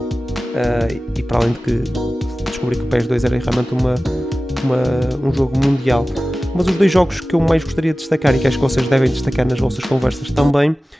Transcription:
Already playing: B3 D#4 F#4 A#4
0.11 kick, closed hi-hat
0.28 F#1, closed hi-hat
0.37 snare, clap, closed hi-hat
0.64 G#1, closed hi-hat
0.81 kick, closed hi-hat
0.90 muted fingered electric bass stroke, closed hi-hat
1.07 G#1
1.16 kick, closed hi-hat
1.33 F#1, kick, closed hi-hat
1.41 snare, clap, closed hi-hat
1.68 G#1, closed hi-hat
1.86 A1, closed hi-hat
1.95 G#1 B3 D#4 F#4 A#4, closed hi-hat
2.21 kick, closed hi-hat
2.39 F#1, closed hi-hat
2.47 snare, clap, closed hi-hat
2.74 G#1, closed hi-hat
2.91 closed hi-hat
3.00 muted fingered electric bass stroke, closed hi-hat
3.18 G#1
3.26 kick, closed hi-hat
3.44 F#1, closed hi-hat
3.52 snare, clap, closed hi-hat
3.79 G#1, kick, closed hi-hat
3.96 E2, closed hi-hat
4.05 D#2 C#4 D#4 F#4 A#4, kick, closed hi-hat
4.32 kick, closed hi-hat
4.49 C#2, closed hi-hat
4.57 snare, clap, closed hi-hat
4.85 D#2, closed hi-hat
5.02 kick, closed hi-hat
5.11 muted fingered electric bass stroke, closed hi-hat
5.29 D#2
5.37 kick, closed hi-hat
5.55 A#1, kick, closed hi-hat
5.63 snare, clap, closed hi-hat
5.90 C#2 C#4 D#4 F#4 A#4, closed hi-hat
6.07 G1, closed hi-hat
6.15 F#1 C#4 E4 G#4 A#4, closed hi-hat
6.34 snare
6.43 kick, closed hi-hat
6.60 E1, closed hi-hat
6.68 snare, clap, closed hi-hat
6.95 F#1, kick, closed hi-hat
7.13 closed hi-hat
7.22 closed hi-hat
7.39 F#1
7.48 kick, closed hi-hat
7.65 E1, closed hi-hat
8.26 G#1 B3 D#4 F#4 A#4, kick, closed hi-hat, crash
8.44 closed hi-hat
8.53 closed hi-hat
8.71 F#1, closed hi-hat
8.79 snare, clap, closed hi-hat
8.97 closed hi-hat
9.06 B1, kick, open hi-hat
9.23 closed hi-hat
9.32 G#1, closed hi-hat
9.50 closed hi-hat
9.58 G#2, kick, closed hi-hat
9.76 closed hi-hat
9.84 snare, clap, closed hi-hat
10.02 G#2, kick, closed hi-hat
10.11 open hi-hat
10.28 A1, closed hi-hat
10.37 B3 D#4 F#4 B4, kick, closed hi-hat

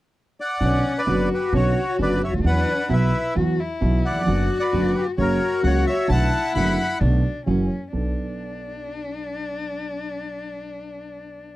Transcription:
0.40 D5 F#5
0.61 B1 B2 D3 B3 C#4 F#4
0.98 B4 D5
1.07 F#1 F#2 D3 B3 C#4 F#4
1.34 G4 B4
1.53 B1 B2 D3 B3 C#4 F#4 C#5
1.99 F#1 F#2 D3 B3 C#4 F#4 B4 D5
2.24 C#5 E5
2.28 C#2
2.33 D2
2.39 D#2
2.44 E2 E3 F#3 B3 D4 F#4 B4 F#5
2.88 B1 B2 E3 F#3 B3 E4 F#4
2.92 B4 E5
3.35 E2 E3 F#3 B3 F#4
3.61 E4
3.81 B1 B2 E3 F#3 B3 F#4
4.05 D5 F#5
4.10 D#2
4.16 E2
4.21 F2
4.27 F#1 F#2 D3 F#3 B3 F#4
4.60 B4 D5
4.73 F#1 F#2 D3 F#3 B3 F#4
4.94 G4 B4
5.18 F#1 F#2 C#3 F#3 A#3 F#4 A#4 C#5
5.63 C#2 C#3 F#3 A#3 F#4 C#5 F#5
5.87 C#5 E5
6.07 B1 B2 D3 A3 B3 E4 F#4 A5
6.12 F#5
6.54 F#1 F#2 D3 A3 B3 F#4 F#5 B5
7.01 B1 B2 D3 A3 B3 D4 F#4
7.46 F#1 F#2 E3 F#3 A#3 C#4 F#4
7.93 B1 B3 D4 A4

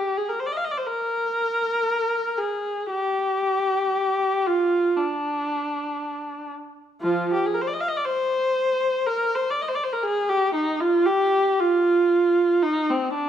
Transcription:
Already playing: G4
0.18 G#4
0.29 A#4
0.40 C5
0.46 D5
0.53 D#5
0.57 F5
0.65 D#5
0.71 D5
0.78 C5
0.87 A#4
2.38 G#4
2.91 G4
4.47 F4
4.97 D4
7.01 F3 F4
7.33 G4
7.46 G#4
7.54 A#4
7.61 C5
7.67 D5
7.73 D#5
7.80 F5
7.88 D#5
7.97 D5
8.05 C5
9.06 A#4
9.35 C5
9.50 D5
9.62 D#5
9.68 C5
9.75 D5
9.84 C5
9.93 A#4
10.04 G#4
10.29 G4
10.54 D#4
10.80 F4
11.05 G4
11.60 F4
12.63 D#4
12.90 C4
13.14 D4

